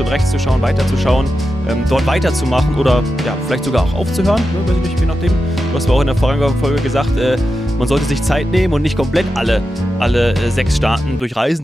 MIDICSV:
0, 0, Header, 1, 4, 480
1, 0, Start_track
1, 0, Tempo, 598802
1, 1107, Time_signature, 4, 2, 24, 8
1, 8975, End_track
2, 0, Start_track
2, 0, Title_t, "Steel-string acoustic guitar"
2, 0, Program_c, 0, 25
2, 0, Note_on_c, 0, 42, 78
2, 0, Note_on_c, 0, 54, 72
2, 0, Note_on_c, 0, 61, 56
2, 0, Note_on_c, 0, 66, 65
2, 138, Note_off_c, 0, 42, 0
2, 148, Note_on_c, 0, 42, 85
2, 391, Note_on_c, 0, 57, 62
2, 626, Note_off_c, 0, 54, 0
2, 629, Note_on_c, 0, 54, 65
2, 875, Note_on_c, 0, 50, 71
2, 917, Note_off_c, 0, 61, 0
2, 920, Note_off_c, 0, 42, 0
2, 1100, Note_off_c, 0, 50, 0
2, 1110, Note_on_c, 0, 50, 77
2, 1352, Note_on_c, 0, 62, 64
2, 1590, Note_off_c, 0, 54, 0
2, 1593, Note_on_c, 0, 52, 64
2, 1617, Note_off_c, 0, 66, 0
2, 1824, Note_on_c, 0, 66, 68
2, 2060, Note_off_c, 0, 50, 0
2, 2070, Note_on_c, 0, 50, 88
2, 2305, Note_off_c, 0, 57, 0
2, 2309, Note_on_c, 0, 57, 60
2, 2547, Note_off_c, 0, 52, 0
2, 2550, Note_on_c, 0, 52, 69
2, 3029, Note_on_c, 0, 40, 72
2, 3080, Note_off_c, 0, 57, 0
2, 3081, Note_off_c, 0, 50, 0
2, 3082, Note_off_c, 0, 62, 0
2, 3262, Note_on_c, 0, 59, 58
2, 3503, Note_off_c, 0, 52, 0
2, 3506, Note_on_c, 0, 52, 69
2, 3530, Note_off_c, 0, 66, 0
2, 3747, Note_on_c, 0, 66, 63
2, 3976, Note_off_c, 0, 40, 0
2, 3986, Note_on_c, 0, 40, 77
2, 4221, Note_on_c, 0, 56, 61
2, 4466, Note_off_c, 0, 52, 0
2, 4469, Note_on_c, 0, 52, 61
2, 4945, Note_on_c, 0, 45, 67
2, 4997, Note_off_c, 0, 56, 0
2, 4999, Note_off_c, 0, 40, 0
2, 5000, Note_off_c, 0, 66, 0
2, 5188, Note_off_c, 0, 59, 0
2, 5188, Note_on_c, 0, 59, 52
2, 5423, Note_off_c, 0, 52, 0
2, 5426, Note_on_c, 0, 52, 60
2, 5667, Note_on_c, 0, 61, 51
2, 5906, Note_off_c, 0, 45, 0
2, 5916, Note_on_c, 0, 45, 75
2, 6380, Note_off_c, 0, 52, 0
2, 6390, Note_on_c, 0, 52, 60
2, 6872, Note_off_c, 0, 45, 0
2, 6880, Note_on_c, 0, 42, 62
2, 6921, Note_off_c, 0, 59, 0
2, 6922, Note_off_c, 0, 52, 0
2, 7116, Note_on_c, 0, 57, 52
2, 7357, Note_on_c, 0, 54, 57
2, 7597, Note_off_c, 0, 61, 0
2, 7600, Note_on_c, 0, 61, 51
2, 7832, Note_off_c, 0, 42, 0
2, 7842, Note_on_c, 0, 42, 82
2, 8314, Note_off_c, 0, 54, 0
2, 8317, Note_on_c, 0, 54, 57
2, 8561, Note_off_c, 0, 54, 0
2, 8565, Note_on_c, 0, 50, 64
2, 8608, Note_off_c, 0, 61, 0
2, 8609, Note_off_c, 0, 42, 0
2, 8794, Note_off_c, 0, 50, 0
2, 8804, Note_on_c, 0, 50, 70
2, 8975, Note_off_c, 0, 50, 0
2, 8975, Note_off_c, 0, 57, 0
2, 8975, End_track
3, 0, Start_track
3, 0, Title_t, "Fingered electric bass"
3, 0, Program_c, 1, 33
3, 0, Note_on_c, 1, 30, 97
3, 354, Note_off_c, 1, 30, 0
3, 389, Note_on_c, 1, 30, 100
3, 836, Note_off_c, 1, 30, 0
3, 870, Note_on_c, 1, 38, 93
3, 1448, Note_off_c, 1, 38, 0
3, 1476, Note_on_c, 1, 38, 82
3, 1577, Note_off_c, 1, 38, 0
3, 1587, Note_on_c, 1, 38, 89
3, 2995, Note_off_c, 1, 38, 0
3, 3028, Note_on_c, 1, 40, 90
3, 3369, Note_off_c, 1, 40, 0
3, 3396, Note_on_c, 1, 40, 78
3, 3496, Note_off_c, 1, 40, 0
3, 3501, Note_on_c, 1, 40, 90
3, 4192, Note_off_c, 1, 40, 0
3, 4227, Note_on_c, 1, 40, 102
3, 4675, Note_off_c, 1, 40, 0
3, 4708, Note_on_c, 1, 32, 89
3, 4928, Note_off_c, 1, 32, 0
3, 4946, Note_on_c, 1, 33, 86
3, 6115, Note_off_c, 1, 33, 0
3, 6146, Note_on_c, 1, 33, 89
3, 6835, Note_off_c, 1, 33, 0
3, 6867, Note_on_c, 1, 30, 75
3, 8037, Note_off_c, 1, 30, 0
3, 8067, Note_on_c, 1, 30, 93
3, 8516, Note_off_c, 1, 30, 0
3, 8546, Note_on_c, 1, 38, 91
3, 8975, Note_off_c, 1, 38, 0
3, 8975, End_track
4, 0, Start_track
4, 0, Title_t, "Drums"
4, 45, Note_on_c, 9, 82, 53
4, 125, Note_off_c, 9, 82, 0
4, 152, Note_on_c, 9, 82, 76
4, 153, Note_on_c, 9, 36, 87
4, 232, Note_off_c, 9, 82, 0
4, 234, Note_off_c, 9, 36, 0
4, 392, Note_on_c, 9, 36, 73
4, 400, Note_on_c, 9, 38, 29
4, 400, Note_on_c, 9, 82, 47
4, 472, Note_off_c, 9, 36, 0
4, 480, Note_off_c, 9, 38, 0
4, 480, Note_off_c, 9, 82, 0
4, 531, Note_on_c, 9, 82, 49
4, 611, Note_off_c, 9, 82, 0
4, 635, Note_on_c, 9, 82, 78
4, 639, Note_on_c, 9, 38, 103
4, 715, Note_off_c, 9, 82, 0
4, 719, Note_off_c, 9, 38, 0
4, 873, Note_on_c, 9, 36, 97
4, 878, Note_on_c, 9, 82, 43
4, 953, Note_off_c, 9, 36, 0
4, 958, Note_off_c, 9, 82, 0
4, 1007, Note_on_c, 9, 82, 51
4, 1087, Note_off_c, 9, 82, 0
4, 1113, Note_on_c, 9, 82, 75
4, 1193, Note_off_c, 9, 82, 0
4, 1359, Note_on_c, 9, 82, 48
4, 1439, Note_off_c, 9, 82, 0
4, 1491, Note_on_c, 9, 82, 53
4, 1571, Note_off_c, 9, 82, 0
4, 1590, Note_on_c, 9, 82, 78
4, 1596, Note_on_c, 9, 38, 127
4, 1670, Note_off_c, 9, 82, 0
4, 1676, Note_off_c, 9, 38, 0
4, 1836, Note_on_c, 9, 82, 54
4, 1916, Note_off_c, 9, 82, 0
4, 1964, Note_on_c, 9, 82, 53
4, 2044, Note_off_c, 9, 82, 0
4, 2068, Note_on_c, 9, 82, 84
4, 2072, Note_on_c, 9, 36, 85
4, 2149, Note_off_c, 9, 82, 0
4, 2152, Note_off_c, 9, 36, 0
4, 2310, Note_on_c, 9, 36, 86
4, 2319, Note_on_c, 9, 38, 35
4, 2319, Note_on_c, 9, 82, 52
4, 2390, Note_off_c, 9, 36, 0
4, 2399, Note_off_c, 9, 38, 0
4, 2399, Note_off_c, 9, 82, 0
4, 2444, Note_on_c, 9, 82, 51
4, 2524, Note_off_c, 9, 82, 0
4, 2552, Note_on_c, 9, 82, 80
4, 2556, Note_on_c, 9, 38, 110
4, 2632, Note_off_c, 9, 82, 0
4, 2636, Note_off_c, 9, 38, 0
4, 2792, Note_on_c, 9, 82, 45
4, 2872, Note_off_c, 9, 82, 0
4, 2921, Note_on_c, 9, 82, 55
4, 3001, Note_off_c, 9, 82, 0
4, 3026, Note_on_c, 9, 82, 78
4, 3027, Note_on_c, 9, 36, 113
4, 3106, Note_off_c, 9, 82, 0
4, 3107, Note_off_c, 9, 36, 0
4, 3268, Note_on_c, 9, 82, 45
4, 3348, Note_off_c, 9, 82, 0
4, 3402, Note_on_c, 9, 82, 55
4, 3482, Note_off_c, 9, 82, 0
4, 3501, Note_on_c, 9, 82, 74
4, 3507, Note_on_c, 9, 38, 123
4, 3582, Note_off_c, 9, 82, 0
4, 3587, Note_off_c, 9, 38, 0
4, 3742, Note_on_c, 9, 82, 57
4, 3749, Note_on_c, 9, 36, 89
4, 3823, Note_off_c, 9, 82, 0
4, 3829, Note_off_c, 9, 36, 0
4, 3879, Note_on_c, 9, 82, 55
4, 3959, Note_off_c, 9, 82, 0
4, 3985, Note_on_c, 9, 82, 89
4, 3990, Note_on_c, 9, 36, 88
4, 4065, Note_off_c, 9, 82, 0
4, 4070, Note_off_c, 9, 36, 0
4, 4226, Note_on_c, 9, 36, 82
4, 4232, Note_on_c, 9, 38, 29
4, 4232, Note_on_c, 9, 82, 46
4, 4307, Note_off_c, 9, 36, 0
4, 4312, Note_off_c, 9, 38, 0
4, 4312, Note_off_c, 9, 82, 0
4, 4466, Note_on_c, 9, 82, 78
4, 4470, Note_on_c, 9, 38, 101
4, 4546, Note_off_c, 9, 82, 0
4, 4550, Note_off_c, 9, 38, 0
4, 4708, Note_on_c, 9, 82, 43
4, 4709, Note_on_c, 9, 36, 92
4, 4788, Note_off_c, 9, 82, 0
4, 4789, Note_off_c, 9, 36, 0
4, 4948, Note_on_c, 9, 36, 94
4, 4948, Note_on_c, 9, 82, 73
4, 5028, Note_off_c, 9, 36, 0
4, 5028, Note_off_c, 9, 82, 0
4, 5190, Note_on_c, 9, 82, 43
4, 5271, Note_off_c, 9, 82, 0
4, 5321, Note_on_c, 9, 82, 46
4, 5401, Note_off_c, 9, 82, 0
4, 5427, Note_on_c, 9, 82, 72
4, 5432, Note_on_c, 9, 38, 104
4, 5507, Note_off_c, 9, 82, 0
4, 5512, Note_off_c, 9, 38, 0
4, 5673, Note_on_c, 9, 36, 84
4, 5673, Note_on_c, 9, 82, 44
4, 5753, Note_off_c, 9, 36, 0
4, 5753, Note_off_c, 9, 82, 0
4, 5909, Note_on_c, 9, 82, 79
4, 5913, Note_on_c, 9, 36, 76
4, 5989, Note_off_c, 9, 82, 0
4, 5993, Note_off_c, 9, 36, 0
4, 6155, Note_on_c, 9, 82, 46
4, 6235, Note_off_c, 9, 82, 0
4, 6387, Note_on_c, 9, 82, 78
4, 6391, Note_on_c, 9, 38, 95
4, 6467, Note_off_c, 9, 82, 0
4, 6471, Note_off_c, 9, 38, 0
4, 6627, Note_on_c, 9, 82, 37
4, 6630, Note_on_c, 9, 36, 75
4, 6707, Note_off_c, 9, 82, 0
4, 6710, Note_off_c, 9, 36, 0
4, 6868, Note_on_c, 9, 82, 63
4, 6869, Note_on_c, 9, 36, 94
4, 6948, Note_off_c, 9, 82, 0
4, 6949, Note_off_c, 9, 36, 0
4, 7108, Note_on_c, 9, 82, 44
4, 7188, Note_off_c, 9, 82, 0
4, 7236, Note_on_c, 9, 82, 46
4, 7316, Note_off_c, 9, 82, 0
4, 7336, Note_on_c, 9, 82, 66
4, 7341, Note_on_c, 9, 38, 100
4, 7416, Note_off_c, 9, 82, 0
4, 7422, Note_off_c, 9, 38, 0
4, 7580, Note_on_c, 9, 82, 52
4, 7589, Note_on_c, 9, 36, 88
4, 7660, Note_off_c, 9, 82, 0
4, 7669, Note_off_c, 9, 36, 0
4, 7819, Note_on_c, 9, 82, 72
4, 7899, Note_off_c, 9, 82, 0
4, 8066, Note_on_c, 9, 36, 68
4, 8067, Note_on_c, 9, 82, 42
4, 8147, Note_off_c, 9, 36, 0
4, 8147, Note_off_c, 9, 82, 0
4, 8302, Note_on_c, 9, 82, 70
4, 8307, Note_on_c, 9, 38, 99
4, 8383, Note_off_c, 9, 82, 0
4, 8387, Note_off_c, 9, 38, 0
4, 8548, Note_on_c, 9, 82, 36
4, 8549, Note_on_c, 9, 36, 97
4, 8628, Note_off_c, 9, 82, 0
4, 8629, Note_off_c, 9, 36, 0
4, 8789, Note_on_c, 9, 82, 80
4, 8869, Note_off_c, 9, 82, 0
4, 8975, End_track
0, 0, End_of_file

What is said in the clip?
und rechts zu schauen, weiterzuschauen, ähm, dort weiterzumachen oder ja, vielleicht sogar auch aufzuhören, ne, weiß ich nicht, je nachdem. Du hast ja auch in der vorherigen Folge gesagt, äh, man sollte sich Zeit nehmen und nicht komplett alle, alle äh, sechs Staaten durchreisen.